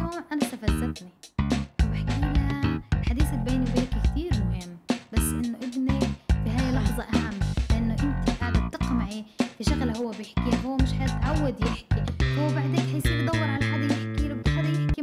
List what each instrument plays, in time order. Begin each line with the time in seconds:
0.12 closed hi-hat
0.41 snare, closed hi-hat
0.68 slap bass D#2, kick, closed hi-hat
0.96 closed hi-hat
1.23 closed hi-hat
1.38 slap bass C#2
1.50 snare, closed hi-hat
1.79 slap bass G#1, kick, closed hi-hat
2.07 slap bass G#1, snare
2.22 slap bass G1
2.35 slap bass G#1, kick
2.50 mid tom
2.63 slap bass D#2, mid tom
2.79 muted slap bass stroke
2.92 slap bass G1, floor tom
3.07 kick
3.20 slap bass F1, kick, closed hi-hat
3.48 slap bass F1, closed hi-hat
3.65 snare
3.76 snare, closed hi-hat
3.92 slap bass G#1
4.05 slap bass A#1, kick, closed hi-hat
4.31 slap bass A#1, closed hi-hat
4.61 closed hi-hat
4.89 snare, closed hi-hat
5.17 slap bass D#2, kick, closed hi-hat
5.44 closed hi-hat
5.61 snare
5.72 closed hi-hat
5.89 slap bass C#2, snare
6.01 snare, closed hi-hat
6.29 slap bass G#1, kick, closed hi-hat
6.58 slap bass G#1, closed hi-hat
6.73 slap bass G1
6.85 slap bass G#1, closed hi-hat
7.13 slap bass D#2, snare, closed hi-hat
7.29 muted slap bass stroke, snare
7.40 slap bass G1, open hi-hat
7.57 muted slap bass stroke, kick, snare
7.70 slap bass F1, kick, closed hi-hat
7.98 slap bass F1, closed hi-hat
8.26 snare, closed hi-hat
8.41 slap bass F2
8.55 slap bass A#1, kick, closed hi-hat
8.80 slap bass A#1, closed hi-hat
9.11 closed hi-hat
9.39 snare, closed hi-hat
9.67 slap bass D#2, kick, closed hi-hat
9.95 closed hi-hat
10.12 snare
10.23 closed hi-hat
10.37 slap bass A#1
10.51 snare, closed hi-hat
10.79 slap bass G#1, kick, closed hi-hat
11.05 slap bass G#1, closed hi-hat
11.22 slap bass G1, snare
11.33 slap bass G1, closed hi-hat
11.61 slap bass A1, snare
11.78 muted slap bass stroke
11.91 slap bass G1, mid tom
12.08 floor tom
12.20 slap bass C3, kick, crash
12.49 closed hi-hat
12.77 snare, closed hi-hat
13.05 slap bass A#2, kick, closed hi-hat
13.33 slap bass A2, closed hi-hat
13.61 slap bass A2, closed hi-hat
13.89 snare, closed hi-hat
14.18 kick, closed hi-hat
14.46 slap bass D3, kick, closed hi-hat
14.63 snare
14.74 closed hi-hat
14.89 kick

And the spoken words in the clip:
يا ماما أنا استفزتني. فبحكي لها الحديث اللي بيني وبينك كتير مهم بس إنه ابنك في هاي اللحظة أهم لأنه أنت قاعدة بتقمعي في شغلة هو بيحكيها فهو مش حيتعود يحكي. فهو بعدك حيصير يدور على حدا يحكي له بده حدا يحكي